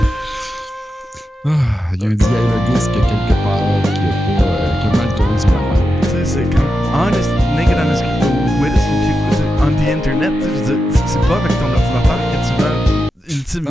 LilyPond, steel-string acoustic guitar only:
\new Staff \with { instrumentName = "Steel-string acoustic guitar" } { \time 4/4 \key bes \mixolydian \tempo 4 = 110 r1 | <bes, d f bes c' f'>8 <f bes c' f'>8 <f bes c' f'>8 <f bes c' f'>8 <g, d g b d' g'>8 <g b d' g'>8 <g b d' g'>8 <g b d' g'>8 | <f, c ees aes c' f'>8 <ees aes c' f'>8 <ees aes c' f'>8 <ees aes c' f'>8 <f, c ees aes c' f'>8 <ees aes c' f'>8 <ees aes c' f'>8 <ees aes c' f'>8 | <bes, d f bes c' f'>8 <f bes c' f'>8 <f bes c' f'>8 <f bes c' f'>8 <bes, d f bes c' f'>8 <f bes c' f'>8 <f bes c' f'>8 <f bes c' f'>8 |
<aes, ees aes c' ees' aes'>8 <aes c' ees' aes'>8 <aes c' ees' aes'>8 <aes c' ees' aes'>8 <aes, ees aes c' ees' aes'>8 <aes c' ees' aes'>8 <aes c' ees' aes'>8 <aes c' ees' aes'>8 | <bes, d f bes c' f'>8 <f bes c' f'>8 <f bes c' f'>8 <f bes c' f'>8 <bes, d f bes c' f'>8 <f bes c' f'>8 <f bes c' f'>8 <aes c' ees' aes'>8 | }